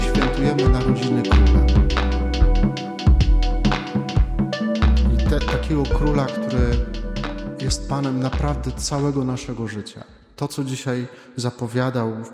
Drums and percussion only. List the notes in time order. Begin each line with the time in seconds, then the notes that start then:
0.15 closed hi-hat, low bongo
0.23 clap
0.37 closed hi-hat
0.44 low bongo
0.59 closed hi-hat
0.66 kick
0.81 closed hi-hat
0.88 low bongo
1.02 closed hi-hat
1.25 closed hi-hat
1.33 clap, low bongo
1.47 closed hi-hat
1.55 low bongo
1.68 closed hi-hat
1.76 kick, low bongo
1.90 closed hi-hat
1.98 clap
2.12 closed hi-hat
2.34 closed hi-hat
2.55 closed hi-hat
2.63 low bongo
2.77 closed hi-hat
2.99 closed hi-hat
3.07 kick, low bongo
3.21 kick, closed hi-hat
3.43 closed hi-hat
3.65 closed hi-hat, low bongo
3.72 clap
3.87 closed hi-hat
3.95 low bongo
4.09 closed hi-hat
4.16 kick
4.39 low bongo
4.53 closed hi-hat
4.75 closed hi-hat
4.83 clap, low bongo
4.97 closed hi-hat
5.05 low bongo
5.19 closed hi-hat
5.26 kick, low bongo
5.41 closed hi-hat
5.49 clap
5.63 closed hi-hat
5.85 closed hi-hat
6.07 closed hi-hat
6.15 low bongo
6.28 closed hi-hat
6.50 closed hi-hat
6.58 kick, low bongo
6.72 kick, closed hi-hat
6.94 closed hi-hat
7.16 closed hi-hat, low bongo
7.25 clap
7.38 closed hi-hat
7.46 low bongo
7.60 closed hi-hat
7.67 kick
7.89 low bongo
8.03 closed hi-hat
8.25 closed hi-hat
8.33 clap, low bongo
8.48 closed hi-hat
8.55 low bongo
8.69 closed hi-hat
8.77 kick, low bongo
8.91 closed hi-hat
8.99 clap
9.13 closed hi-hat
9.35 closed hi-hat
9.57 closed hi-hat
9.65 low bongo
9.78 closed hi-hat
10.01 closed hi-hat
10.08 kick, low bongo
10.22 kick, closed hi-hat
10.44 closed hi-hat
10.66 closed hi-hat, low bongo
10.74 clap
10.88 closed hi-hat
10.96 low bongo
11.10 closed hi-hat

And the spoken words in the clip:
świętujemy narodziny króla. I te, takiego króla, który jest Panem naprawdę całego naszego życia. To, co dzisiaj zapowiadał w